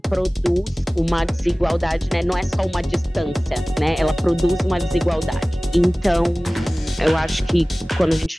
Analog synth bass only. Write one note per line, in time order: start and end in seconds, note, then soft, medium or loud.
0.15 0.21 F#1 medium
0.25 0.32 F#1 loud
0.35 0.42 F#1 medium
0.56 0.63 F#1 medium
0.67 0.73 F#1 medium
0.77 0.83 F#1 medium
0.98 1.04 F#1 medium
1.08 1.14 F#1 loud
1.18 1.25 F#1 medium
1.39 1.45 F#1 medium
1.49 1.56 G#1 loud
1.60 1.66 F#1 medium
1.80 1.87 F#1 medium
1.91 1.97 F#1 loud
2.01 2.07 F#1 medium
2.22 2.28 F#1 medium
2.32 2.39 F#1 loud
2.42 2.49 F#1 medium
2.63 2.70 F#1 medium
2.73 2.80 F#1 loud
2.84 2.90 F#1 medium
3.04 3.11 F#1 medium
3.15 3.21 G#1 loud
3.25 3.32 F#1 medium
3.46 3.52 F#1 medium
3.56 3.63 F#1 loud
3.66 3.73 F#1 medium
3.87 3.94 F#1 medium
3.98 4.04 F#1 loud
4.08 4.14 F#1 medium
4.29 4.35 F#1 medium
4.39 4.45 F#1 loud
4.49 4.56 F#1 medium
4.70 4.76 F#1 medium
4.80 4.87 G#1 loud
4.91 4.97 F#1 medium
5.11 5.18 F#1 medium
5.22 5.28 F#1 loud
5.32 5.39 F#1 medium
5.53 5.59 F#1 medium
5.63 5.70 F#1 loud
5.73 5.80 F#1 medium
5.94 6.01 F#1 medium
6.04 6.11 E1 loud
6.15 6.21 F#1 loud
6.35 6.42 F#1 medium
6.46 6.52 F#2 loud
6.56 6.63 F#1 medium
6.77 6.83 F#1 medium
6.87 6.94 F#1 loud
6.98 7.04 F#1 medium
7.18 7.25 F#1 medium
7.29 7.35 F#1 loud
7.39 7.45 F#1 medium
7.60 7.66 F#1 medium
7.70 7.76 F#1 loud
7.80 7.87 F#1 medium
8.01 8.07 F#1 medium
8.11 8.18 G#1 loud
8.22 8.26 F#1 medium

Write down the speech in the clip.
produz uma desigualdade, né? Não é só uma distância, né? Ela produz uma desigualdade. Então, eu acho que quando a gente